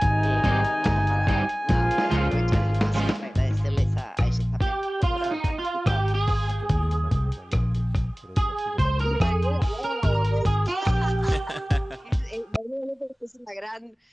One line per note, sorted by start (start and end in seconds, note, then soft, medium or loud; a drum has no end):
0.00 0.39 G#1 loud
0.00 1.25 C3 medium
0.00 1.25 D#3 medium
0.00 1.25 G#3 medium
0.00 1.25 D#4 loud
0.00 2.06 G#5 loud
0.00 kick loud
0.00 closed hi-hat loud
0.23 closed hi-hat medium
0.43 0.63 G#1 loud
0.43 0.59 G3 medium
0.43 0.59 C4 medium
0.43 0.60 D#4 loud
0.43 0.60 G4 loud
0.43 kick loud
0.43 closed hi-hat medium
0.65 closed hi-hat medium
0.84 1.41 G1 medium
0.84 kick loud
0.84 snare loud
0.84 closed hi-hat medium
1.07 closed hi-hat soft
1.27 1.43 G3 medium
1.27 1.43 C4 medium
1.27 1.43 D#4 medium
1.27 1.43 G4 medium
1.27 kick loud
1.27 closed hi-hat medium
1.49 closed hi-hat soft
1.68 1.88 A#1 loud
1.68 2.91 C#3 medium
1.68 2.91 F3 medium
1.68 2.91 A#3 medium
1.68 2.91 F4 loud
1.68 kick loud
1.68 snare medium
1.68 closed hi-hat loud
1.91 closed hi-hat medium
1.98 snare medium
2.10 2.30 C#2 medium
2.10 2.26 F3 medium
2.10 2.26 G#3 medium
2.10 2.26 C#4 medium
2.10 2.26 F4 loud
2.10 closed hi-hat medium
2.31 2.50 A#1 medium
2.31 muted clean electric guitar stroke medium
2.31 closed hi-hat soft
2.52 3.08 G#1 loud
2.52 kick loud
2.52 snare medium
2.52 closed hi-hat medium
2.74 closed hi-hat medium
2.81 snare loud
2.94 3.10 F3 medium
2.94 3.10 G#3 medium
2.94 3.10 C#4 medium
2.94 3.10 F4 medium
2.94 open hi-hat medium
3.09 snare loud
3.16 closed hi-hat medium
3.35 3.73 G#1 loud
3.35 kick loud
3.35 closed hi-hat medium
3.57 closed hi-hat soft
3.77 3.96 G#1 medium
3.77 kick medium
3.77 closed hi-hat medium
3.98 closed hi-hat medium
4.17 4.56 A#1 medium
4.17 kick loud
4.17 cross-stick loud
4.17 closed hi-hat medium
4.40 closed hi-hat soft
4.61 5.03 G4 medium
4.61 kick medium
4.61 closed hi-hat medium
4.83 closed hi-hat soft
5.02 5.32 F4 medium
5.02 kick loud
5.02 closed hi-hat medium
5.24 closed hi-hat medium
5.31 5.57 D#4 medium
5.44 kick medium
5.44 closed hi-hat medium
5.58 5.86 F4 medium
5.65 closed hi-hat soft
5.86 6.60 G#1 medium
5.86 6.12 G4 loud
5.86 kick medium
5.86 cross-stick loud
5.86 closed hi-hat medium
6.08 closed hi-hat soft
6.14 7.35 G#4 loud
6.28 kick medium
6.28 open hi-hat medium
6.49 closed hi-hat medium
6.69 7.06 D#2 loud
6.69 kick loud
6.69 closed hi-hat medium
6.91 closed hi-hat medium
7.11 7.30 C2 medium
7.11 kick medium
7.11 closed hi-hat medium
7.32 closed hi-hat medium
7.51 8.08 A#1 medium
7.51 kick loud
7.51 cross-stick loud
7.51 closed hi-hat medium
7.75 closed hi-hat soft
7.95 kick medium
7.95 closed hi-hat medium
8.17 closed hi-hat soft
8.36 8.78 G#4 medium
8.36 kick loud
8.36 closed hi-hat medium
8.59 closed hi-hat medium
8.78 9.15 C#2 loud
8.78 9.00 C5 loud
8.78 kick medium
8.78 closed hi-hat medium
8.99 9.21 A#4 loud
8.99 closed hi-hat soft
9.20 9.57 F2 loud
9.20 9.84 G#4 medium
9.20 kick loud
9.20 cross-stick loud
9.20 closed hi-hat medium
9.43 closed hi-hat soft
9.62 kick medium
9.62 open hi-hat medium
9.83 10.03 A#4 medium
9.83 closed hi-hat medium
10.03 10.40 G#1 loud
10.03 10.46 A#4 loud
10.03 kick loud
10.03 closed hi-hat loud
10.25 closed hi-hat medium
10.45 10.64 G#1 loud
10.45 10.67 G#4 medium
10.45 kick medium
10.45 closed hi-hat medium
10.66 11.88 G4 medium
10.66 closed hi-hat medium
10.85 11.24 A#1 loud
10.85 kick loud
10.85 cross-stick loud
10.85 closed hi-hat medium
11.09 closed hi-hat soft
11.29 kick loud
11.29 closed hi-hat medium
11.51 closed hi-hat soft
11.70 kick loud
11.70 closed hi-hat medium
11.92 closed hi-hat medium
12.12 kick medium
12.12 closed hi-hat medium
12.33 closed hi-hat soft